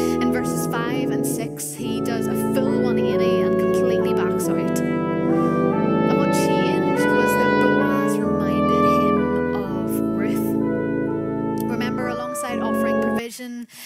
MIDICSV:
0, 0, Header, 1, 6, 480
1, 0, Start_track
1, 0, Key_signature, 3, "major"
1, 0, Tempo, 898204
1, 961, Time_signature, 6, 3, 24, 8
1, 1911, Tempo, 860832
1, 2871, Tempo, 834492
1, 4311, Tempo, 887574
1, 4791, Tempo, 961538
1, 5751, Tempo, 927357
1, 7086, End_track
2, 0, Start_track
2, 0, Title_t, "Trumpet section"
2, 0, Program_c, 0, 61
2, 0, Note_on_c, 0, 68, 56
2, 693, Note_off_c, 0, 68, 0
2, 946, Note_on_c, 0, 69, 55
2, 1408, Note_off_c, 0, 69, 0
2, 1425, Note_on_c, 0, 71, 51
2, 1663, Note_on_c, 0, 73, 61
2, 1670, Note_off_c, 0, 71, 0
2, 2146, Note_off_c, 0, 73, 0
2, 2148, Note_on_c, 0, 69, 55
2, 2386, Note_on_c, 0, 64, 65
2, 2389, Note_off_c, 0, 69, 0
2, 2859, Note_off_c, 0, 64, 0
2, 2866, Note_on_c, 0, 67, 63
2, 3111, Note_on_c, 0, 69, 80
2, 3113, Note_off_c, 0, 67, 0
2, 3824, Note_on_c, 0, 71, 89
2, 3825, Note_off_c, 0, 69, 0
2, 4305, Note_on_c, 0, 73, 63
2, 4309, Note_off_c, 0, 71, 0
2, 4469, Note_off_c, 0, 73, 0
2, 4541, Note_on_c, 0, 74, 75
2, 5014, Note_off_c, 0, 74, 0
2, 5024, Note_on_c, 0, 71, 54
2, 5263, Note_on_c, 0, 69, 51
2, 5268, Note_off_c, 0, 71, 0
2, 5738, Note_off_c, 0, 69, 0
2, 5745, Note_on_c, 0, 71, 42
2, 5974, Note_off_c, 0, 71, 0
2, 5988, Note_on_c, 0, 69, 38
2, 6473, Note_on_c, 0, 74, 43
2, 6480, Note_off_c, 0, 69, 0
2, 6705, Note_on_c, 0, 73, 57
2, 6718, Note_off_c, 0, 74, 0
2, 7086, Note_off_c, 0, 73, 0
2, 7086, End_track
3, 0, Start_track
3, 0, Title_t, "French horn section"
3, 0, Program_c, 1, 60
3, 0, Note_on_c, 1, 64, 38
3, 763, Note_off_c, 1, 64, 0
3, 958, Note_on_c, 1, 66, 40
3, 2367, Note_off_c, 1, 66, 0
3, 2393, Note_on_c, 1, 64, 47
3, 3116, Note_off_c, 1, 64, 0
3, 3117, Note_on_c, 1, 61, 51
3, 3814, Note_off_c, 1, 61, 0
3, 3828, Note_on_c, 1, 62, 55
3, 5190, Note_off_c, 1, 62, 0
3, 5275, Note_on_c, 1, 64, 38
3, 6531, Note_off_c, 1, 64, 0
3, 6728, Note_on_c, 1, 61, 46
3, 7086, Note_off_c, 1, 61, 0
3, 7086, End_track
4, 0, Start_track
4, 0, Title_t, "Euphonium"
4, 0, Program_c, 2, 58
4, 0, Note_on_c, 2, 59, 39
4, 763, Note_off_c, 2, 59, 0
4, 956, Note_on_c, 2, 57, 40
4, 1652, Note_off_c, 2, 57, 0
4, 1674, Note_on_c, 2, 57, 42
4, 2376, Note_off_c, 2, 57, 0
4, 2390, Note_on_c, 2, 59, 48
4, 3120, Note_on_c, 2, 57, 50
4, 3129, Note_off_c, 2, 59, 0
4, 3357, Note_on_c, 2, 55, 55
4, 3365, Note_off_c, 2, 57, 0
4, 3593, Note_on_c, 2, 54, 58
4, 3602, Note_off_c, 2, 55, 0
4, 3829, Note_off_c, 2, 54, 0
4, 3834, Note_on_c, 2, 56, 56
4, 5095, Note_off_c, 2, 56, 0
4, 5267, Note_on_c, 2, 57, 37
4, 6527, Note_off_c, 2, 57, 0
4, 6728, Note_on_c, 2, 57, 49
4, 7086, Note_off_c, 2, 57, 0
4, 7086, End_track
5, 0, Start_track
5, 0, Title_t, "Euphonium"
5, 0, Program_c, 3, 58
5, 0, Note_on_c, 3, 47, 35
5, 171, Note_off_c, 3, 47, 0
5, 232, Note_on_c, 3, 52, 43
5, 471, Note_on_c, 3, 49, 38
5, 479, Note_off_c, 3, 52, 0
5, 710, Note_on_c, 3, 50, 30
5, 718, Note_off_c, 3, 49, 0
5, 951, Note_off_c, 3, 50, 0
5, 954, Note_on_c, 3, 49, 36
5, 1666, Note_on_c, 3, 54, 40
5, 1674, Note_off_c, 3, 49, 0
5, 2383, Note_on_c, 3, 52, 42
5, 2391, Note_off_c, 3, 54, 0
5, 3111, Note_off_c, 3, 52, 0
5, 3115, Note_on_c, 3, 52, 51
5, 3813, Note_off_c, 3, 52, 0
5, 3828, Note_on_c, 3, 50, 51
5, 5092, Note_off_c, 3, 50, 0
5, 5264, Note_on_c, 3, 49, 32
5, 6525, Note_off_c, 3, 49, 0
5, 6723, Note_on_c, 3, 57, 49
5, 7086, Note_off_c, 3, 57, 0
5, 7086, End_track
6, 0, Start_track
6, 0, Title_t, "Tuba"
6, 0, Program_c, 4, 58
6, 0, Note_on_c, 4, 40, 41
6, 228, Note_on_c, 4, 32, 35
6, 236, Note_off_c, 4, 40, 0
6, 781, Note_off_c, 4, 32, 0
6, 956, Note_on_c, 4, 33, 41
6, 2388, Note_on_c, 4, 31, 50
6, 2397, Note_off_c, 4, 33, 0
6, 3824, Note_off_c, 4, 31, 0
6, 3828, Note_on_c, 4, 30, 56
6, 4383, Note_off_c, 4, 30, 0
6, 4548, Note_on_c, 4, 40, 52
6, 5249, Note_off_c, 4, 40, 0
6, 5265, Note_on_c, 4, 33, 37
6, 6526, Note_off_c, 4, 33, 0
6, 6722, Note_on_c, 4, 30, 46
6, 7086, Note_off_c, 4, 30, 0
6, 7086, End_track
0, 0, End_of_file